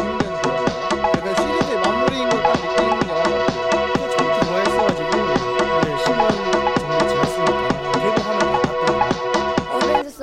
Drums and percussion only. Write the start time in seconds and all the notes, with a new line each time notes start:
0.20 kick, closed hi-hat
0.34 closed hi-hat
0.44 closed hi-hat
0.57 closed hi-hat
0.67 kick, snare, closed hi-hat
0.80 snare
0.90 closed hi-hat
1.04 closed hi-hat, low woodblock
1.14 kick, closed hi-hat
1.37 closed hi-hat
1.51 snare
1.60 kick, snare, closed hi-hat
1.84 closed hi-hat
2.07 kick, closed hi-hat
2.31 closed hi-hat
2.45 snare, low woodblock
2.54 kick, snare, closed hi-hat
2.68 snare
2.78 closed hi-hat
2.92 closed hi-hat, low woodblock
3.01 kick, closed hi-hat
3.15 snare
3.25 closed hi-hat
3.38 snare
3.48 kick, snare, closed hi-hat
3.62 closed hi-hat
3.72 closed hi-hat
3.95 kick, closed hi-hat
4.09 closed hi-hat
4.18 closed hi-hat
4.32 closed hi-hat
4.41 kick, snare, closed hi-hat
4.55 snare
4.65 closed hi-hat
4.79 closed hi-hat, low woodblock
4.89 kick, closed hi-hat
5.12 closed hi-hat
5.26 snare
5.36 kick, snare, closed hi-hat
5.59 closed hi-hat
5.83 kick, closed hi-hat
6.06 closed hi-hat
6.19 snare, low woodblock
6.30 kick, snare, closed hi-hat
6.43 snare
6.53 closed hi-hat
6.67 low woodblock
6.76 kick, closed hi-hat
6.90 snare
7.00 closed hi-hat
7.14 snare
7.23 kick, snare, closed hi-hat
7.37 closed hi-hat
7.46 closed hi-hat
7.70 kick, closed hi-hat
7.84 closed hi-hat
7.94 closed hi-hat
8.07 closed hi-hat
8.16 kick, snare, closed hi-hat
8.30 snare
8.40 closed hi-hat
8.54 closed hi-hat, low woodblock
8.64 kick, closed hi-hat
8.87 closed hi-hat
9.01 snare, low woodblock
9.11 kick, snare, closed hi-hat
9.34 snare, closed hi-hat
9.48 closed hi-hat
9.58 kick, closed hi-hat
9.81 snare, closed hi-hat
9.95 closed hi-hat, low woodblock